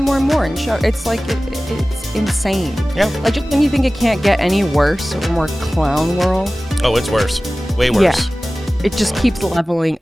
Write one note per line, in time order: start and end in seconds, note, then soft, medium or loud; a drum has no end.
0.00 9.57 D3 medium
0.00 2.73 F3 medium
0.00 9.57 A3 medium
0.00 2.73 C4 medium
0.00 0.22 E4 medium
0.00 0.22 E5 loud
0.00 0.22 E6 loud
0.07 0.17 A1 loud
0.07 0.17 C4 loud
0.07 0.17 F4 medium
0.07 0.18 D5 loud
0.07 snare soft
0.07 closed hi-hat medium
0.07 open hi-hat loud
0.07 ride medium
0.07 high bongo medium
0.07 shaker loud
0.19 0.29 D2 medium
0.19 0.30 C4 medium
0.19 0.30 F4 medium
0.19 0.30 D5 medium
0.19 closed hi-hat soft
0.19 shaker soft
0.31 0.35 C4 medium
0.31 1.20 D4 medium
0.31 1.20 D5 loud
0.31 1.20 D6 loud
0.31 kick loud
0.31 snare loud
0.31 clap loud
0.31 closed hi-hat medium
0.31 open hi-hat medium
0.31 shaker medium
0.44 0.54 C4 medium
0.44 0.54 F4 medium
0.44 0.54 D5 medium
0.44 closed hi-hat soft
0.44 shaker soft
0.56 0.66 D2 loud
0.56 0.67 C4 medium
0.56 0.62 D4 medium
0.56 0.67 F4 medium
0.56 0.67 F5 medium
0.56 closed hi-hat medium
0.56 open hi-hat loud
0.56 ride medium
0.56 cowbell medium
0.56 shaker medium
0.68 0.78 D2 medium
0.68 0.72 F4 medium
0.68 snare soft
0.68 closed hi-hat soft
0.68 shaker soft
0.81 0.92 C4 medium
0.81 0.92 F4 medium
0.81 0.92 D5 medium
0.81 kick loud
0.81 closed hi-hat medium
0.81 shaker medium
0.93 closed hi-hat soft
0.93 cowbell medium
0.93 shaker soft
1.04 1.15 D2 medium
1.04 1.16 C4 loud
1.04 1.16 F4 medium
1.04 1.14 A4 medium
1.04 1.16 D5 loud
1.04 closed hi-hat medium
1.04 open hi-hat loud
1.04 ride medium
1.04 shaker loud
1.18 1.27 D2 medium
1.18 1.28 C4 medium
1.18 1.28 F4 medium
1.18 1.28 C5 loud
1.18 1.24 D5 medium
1.18 cross-stick medium
1.18 snare medium
1.18 closed hi-hat soft
1.18 cowbell loud
1.18 shaker soft
1.30 1.34 C4 medium
1.30 1.52 C4 medium
1.30 2.68 C4 medium
1.30 1.52 F4 medium
1.30 2.68 C5 loud
1.30 1.52 D5 loud
1.30 2.68 C6 loud
1.30 kick loud
1.30 snare loud
1.30 clap loud
1.30 closed hi-hat medium
1.30 shaker medium
1.42 1.52 D1 medium
1.42 1.46 D4 medium
1.42 closed hi-hat soft
1.42 shaker soft
1.54 1.64 D2 medium
1.54 1.76 C4 medium
1.54 1.76 F4 medium
1.54 1.58 F4 medium
1.54 1.76 D5 loud
1.54 closed hi-hat medium
1.54 open hi-hat medium
1.54 ride medium
1.54 shaker medium
1.67 1.77 D2 medium
1.67 1.73 A4 loud
1.67 snare medium
1.67 shaker soft
1.78 1.90 C4 medium
1.78 1.90 F4 medium
1.78 1.85 C5 medium
1.78 1.90 E5 loud
1.78 kick loud
1.78 closed hi-hat medium
1.78 shaker medium
1.91 2.00 C4 loud
1.91 closed hi-hat soft
1.91 high bongo medium
1.91 shaker soft
2.04 2.14 A1 medium
2.04 2.10 D5 medium
2.04 closed hi-hat medium
2.04 open hi-hat loud
2.04 ride medium
2.04 shaker loud
2.16 2.26 D2 medium
2.16 2.26 C4 medium
2.16 2.25 D4 loud
2.16 2.26 F4 medium
2.16 2.26 E5 medium
2.16 closed hi-hat soft
2.16 shaker soft
2.28 2.50 C4 medium
2.28 2.32 C4 loud
2.28 2.50 E5 medium
2.28 kick loud
2.28 snare loud
2.28 clap loud
2.28 closed hi-hat medium
2.28 shaker medium
2.41 2.50 C4 medium
2.41 closed hi-hat soft
2.41 shaker soft
2.53 2.63 D2 loud
2.53 2.64 C4 medium
2.53 2.64 F4 medium
2.53 2.64 F5 medium
2.53 closed hi-hat medium
2.53 open hi-hat loud
2.53 ride medium
2.53 high bongo medium
2.53 shaker medium
2.65 2.75 D2 medium
2.65 closed hi-hat soft
2.65 shaker soft
2.77 2.89 A3 medium
2.77 9.57 B3 medium
2.77 2.81 B3 medium
2.77 3.22 D4 medium
2.77 2.89 G4 medium
2.77 9.57 G4 medium
2.77 2.89 B4 medium
2.77 3.22 D5 loud
2.77 3.22 D6 loud
2.77 kick loud
2.77 closed hi-hat medium
2.77 shaker soft
2.90 2.96 D4 medium
2.90 closed hi-hat soft
2.90 cowbell medium
2.90 shaker soft
3.02 3.12 D2 medium
3.02 3.13 A3 loud
3.02 3.06 G4 loud
3.02 3.13 G4 medium
3.02 3.13 B4 loud
3.02 closed hi-hat medium
3.02 open hi-hat loud
3.02 ride medium
3.02 shaker medium
3.14 3.24 D2 medium
3.14 3.25 A3 medium
3.14 3.25 G4 medium
3.14 3.20 A4 loud
3.14 3.25 A4 loud
3.14 cross-stick medium
3.14 closed hi-hat soft
3.14 cowbell medium
3.14 shaker soft
3.26 3.48 A3 medium
3.26 3.36 B3 medium
3.26 4.15 E4 medium
3.26 3.48 G4 medium
3.26 4.15 E5 loud
3.26 4.15 E6 loud
3.26 kick loud
3.26 snare loud
3.26 clap loud
3.26 closed hi-hat medium
3.26 shaker medium
3.39 3.49 D1 medium
3.39 3.43 B3 medium
3.39 closed hi-hat soft
3.39 high bongo medium
3.39 shaker soft
3.51 3.61 D2 medium
3.51 3.73 A3 medium
3.51 3.60 D4 loud
3.51 3.73 G4 medium
3.51 3.73 B4 loud
3.51 closed hi-hat medium
3.51 open hi-hat medium
3.51 ride medium
3.51 shaker loud
3.64 3.73 D2 medium
3.64 3.70 B3 medium
3.64 closed hi-hat soft
3.64 shaker soft
3.76 3.87 A3 medium
3.76 3.87 G4 medium
3.76 3.80 A4 medium
3.76 3.87 D5 loud
3.76 kick loud
3.76 closed hi-hat medium
3.76 shaker medium
3.88 3.94 B4 medium
3.88 closed hi-hat soft
3.88 shaker soft
4.00 4.10 A1 loud
4.00 4.11 A3 loud
4.00 4.11 G4 medium
4.00 4.11 B4 loud
4.00 snare soft
4.00 closed hi-hat medium
4.00 open hi-hat loud
4.00 ride medium
4.00 high bongo medium
4.00 shaker medium
4.13 4.23 D2 medium
4.13 4.24 A3 medium
4.13 4.24 G4 medium
4.13 4.24 B4 medium
4.13 closed hi-hat soft
4.13 shaker soft
4.25 4.29 B3 medium
4.25 5.14 D4 medium
4.25 5.14 D5 loud
4.25 5.14 D6 loud
4.25 kick loud
4.25 snare loud
4.25 clap loud
4.25 closed hi-hat medium
4.25 open hi-hat medium
4.25 shaker medium
4.37 4.48 A3 medium
4.37 4.48 G4 medium
4.37 4.48 B4 medium
4.37 closed hi-hat soft
4.37 shaker soft
4.49 4.59 D2 loud
4.49 4.61 A3 medium
4.49 4.56 D4 medium
4.49 4.61 G4 medium
4.49 4.61 E5 medium
4.49 closed hi-hat medium
4.49 open hi-hat loud
4.49 ride medium
4.49 cowbell medium
4.49 shaker loud
4.62 4.72 D2 medium
4.62 4.66 G4 medium
4.62 snare soft
4.62 closed hi-hat soft
4.62 shaker soft
4.74 4.85 A3 medium
4.74 4.85 G4 medium
4.74 4.85 B4 medium
4.74 kick loud
4.74 closed hi-hat medium
4.74 shaker medium
4.86 closed hi-hat soft
4.86 cowbell medium
4.86 shaker soft
4.99 5.09 D2 loud
4.99 5.09 A3 loud
4.99 5.09 G4 medium
4.99 5.08 A4 medium
4.99 5.09 B4 loud
4.99 closed hi-hat medium
4.99 open hi-hat loud
4.99 ride medium
4.99 shaker medium
5.11 5.21 D2 medium
5.11 5.22 A3 medium
5.11 5.22 G4 medium
5.11 5.22 A4 loud
5.11 5.17 D5 medium
5.11 cross-stick medium
5.11 snare medium
5.11 closed hi-hat soft
5.11 cowbell medium
5.11 shaker soft
5.23 5.45 A3 medium
5.23 5.27 B3 medium
5.23 6.61 E4 medium
5.23 6.61 E5 loud
5.23 6.61 E6 loud
5.23 kick loud
5.23 snare loud
5.23 clap loud
5.23 closed hi-hat medium
5.23 shaker soft
5.35 5.45 D1 medium
5.35 5.39 D4 medium
5.35 closed hi-hat soft
5.35 shaker soft
5.48 5.58 D2 medium
5.48 5.70 A3 medium
5.48 5.70 G4 medium
5.48 5.52 G4 medium
5.48 5.70 B4 loud
5.48 closed hi-hat medium
5.48 open hi-hat medium
5.48 ride medium
5.48 shaker loud
5.60 5.70 D2 medium
5.60 5.66 A4 loud
5.60 snare medium
5.60 closed hi-hat soft
5.60 shaker soft
5.72 5.84 A3 medium
5.72 5.84 G4 medium
5.72 5.79 B4 medium
5.72 5.84 D5 loud
5.72 kick loud
5.72 closed hi-hat medium
5.72 shaker medium
5.85 5.94 B3 loud
5.85 closed hi-hat soft
5.85 high bongo medium
5.85 shaker soft
5.96 6.07 A1 loud
5.96 6.08 A3 loud
5.96 6.03 D4 medium
5.96 6.08 G4 medium
5.96 6.08 B4 loud
5.96 closed hi-hat medium
5.96 open hi-hat loud
5.96 ride medium
5.96 shaker loud
6.09 6.19 D2 medium
6.09 6.20 A3 medium
6.09 6.20 G4 medium
6.09 6.20 B4 medium
6.09 closed hi-hat soft
6.09 shaker soft
6.22 6.25 G4 medium
6.22 kick loud
6.22 snare loud
6.22 clap loud
6.22 closed hi-hat medium
6.22 shaker soft
6.34 6.44 A3 medium
6.34 6.44 G4 medium
6.34 6.40 A4 loud
6.34 6.44 B4 medium
6.34 closed hi-hat soft
6.34 shaker soft
6.46 6.56 D2 loud
6.46 6.57 A3 medium
6.46 6.57 G4 medium
6.46 6.57 E5 medium
6.46 closed hi-hat medium
6.46 open hi-hat medium
6.46 ride medium
6.46 high bongo medium
6.46 shaker medium
6.59 6.68 D2 medium
6.59 closed hi-hat soft
6.59 shaker soft
6.70 6.82 A3 medium
6.70 6.75 B3 medium
6.70 7.15 D4 medium
6.70 6.82 G4 medium
6.70 6.82 B4 medium
6.70 7.15 D5 loud
6.70 7.15 D6 loud
6.70 kick loud
6.70 closed hi-hat medium
6.70 shaker medium
6.83 6.89 D4 medium
6.83 closed hi-hat soft
6.83 cowbell medium
6.83 shaker soft
6.95 7.05 D2 loud
6.95 7.06 A3 loud
6.95 6.99 G4 loud
6.95 7.06 G4 medium
6.95 7.06 B4 loud
6.95 closed hi-hat medium
6.95 open hi-hat loud
6.95 ride medium
6.95 shaker medium
7.08 7.18 D2 medium
7.08 7.18 A3 medium
7.08 7.18 G4 medium
7.08 7.14 A4 loud
7.08 7.18 A4 loud
7.08 cross-stick medium
7.08 closed hi-hat soft
7.08 cowbell loud
7.08 shaker soft
7.20 7.42 A3 medium
7.20 7.29 B3 medium
7.20 8.09 B3 medium
7.20 8.09 B4 loud
7.20 8.09 B5 loud
7.20 kick loud
7.20 snare loud
7.20 clap loud
7.20 closed hi-hat medium
7.20 shaker medium
7.32 7.42 D1 medium
7.32 7.36 B3 medium
7.32 closed hi-hat soft
7.32 high bongo medium
7.32 shaker soft
7.44 7.55 D2 loud
7.44 7.66 A3 medium
7.44 7.54 D4 loud
7.44 7.66 G4 medium
7.44 7.66 B4 loud
7.44 closed hi-hat medium
7.44 open hi-hat medium
7.44 ride medium
7.44 shaker medium
7.57 7.67 D2 medium
7.57 7.63 B3 medium
7.57 closed hi-hat soft
7.57 shaker soft
7.69 7.80 A3 medium
7.69 7.80 G4 medium
7.69 7.73 A4 medium
7.69 7.80 D5 loud
7.69 kick loud
7.69 closed hi-hat medium
7.69 shaker medium
7.82 7.88 B4 medium
7.82 closed hi-hat soft
7.82 shaker soft
7.94 8.04 A1 medium
7.94 8.04 A3 loud
7.94 8.04 G4 medium
7.94 8.04 B4 loud
7.94 snare soft
7.94 closed hi-hat medium
7.94 open hi-hat loud
7.94 ride medium
7.94 high bongo medium
7.94 shaker medium
8.06 8.16 D2 medium
8.06 8.17 A3 medium
8.06 8.17 G4 medium
8.06 8.17 B4 medium
8.06 closed hi-hat soft
8.06 shaker soft
8.18 8.22 B3 medium
8.18 9.07 B3 medium
8.18 9.07 B4 medium
8.18 9.07 B5 loud
8.18 kick loud
8.18 snare loud
8.18 clap loud
8.18 closed hi-hat medium
8.18 open hi-hat medium
8.18 shaker soft
8.31 8.41 A3 medium
8.31 8.41 G4 medium
8.31 8.41 B4 medium
8.31 closed hi-hat soft
8.31 shaker soft
8.43 8.53 D2 loud
8.43 8.54 A3 medium
8.43 8.49 D4 medium
8.43 8.54 G4 medium
8.43 8.54 E5 medium
8.43 closed hi-hat medium
8.43 open hi-hat medium
8.43 ride medium
8.43 cowbell medium
8.43 shaker medium
8.55 8.65 D2 medium
8.55 8.59 G4 medium
8.55 snare soft
8.55 closed hi-hat soft
8.55 shaker soft
8.68 8.79 A3 medium
8.68 8.79 G4 medium
8.68 8.79 B4 medium
8.68 kick loud
8.68 closed hi-hat medium
8.68 shaker soft
8.80 closed hi-hat soft
8.80 cowbell medium
8.80 high conga loud
8.80 shaker soft
8.92 9.02 D2 loud
8.92 9.03 A3 loud
8.92 9.03 G4 medium
8.92 9.01 A4 medium
8.92 9.03 B4 loud
8.92 closed hi-hat medium
8.92 open hi-hat loud
8.92 ride medium
8.92 shaker medium
9.05 9.14 D2 medium
9.05 9.15 A3 medium
9.05 9.15 G4 medium
9.05 9.15 A4 loud
9.05 9.11 D5 medium
9.05 cross-stick medium
9.05 snare medium
9.05 closed hi-hat soft
9.05 cowbell medium
9.05 shaker soft
9.17 9.57 G3 medium
9.17 9.21 B3 medium
9.17 9.57 G4 loud
9.17 9.57 G5 loud
9.17 kick loud
9.17 snare loud
9.17 clap loud
9.17 closed hi-hat medium
9.17 shaker soft
9.29 9.39 D1 medium
9.29 9.33 D4 medium
9.29 closed hi-hat soft
9.29 high bongo medium
9.29 shaker soft
9.41 9.51 D2 medium
9.41 9.57 A3 medium
9.41 9.57 G4 medium
9.41 9.45 G4 medium
9.41 9.57 B4 loud
9.41 closed hi-hat medium
9.41 open hi-hat medium
9.41 ride medium
9.41 shaker medium
9.54 9.57 D2 medium
9.54 9.57 A4 loud
9.54 snare medium
9.54 closed hi-hat soft
9.54 shaker soft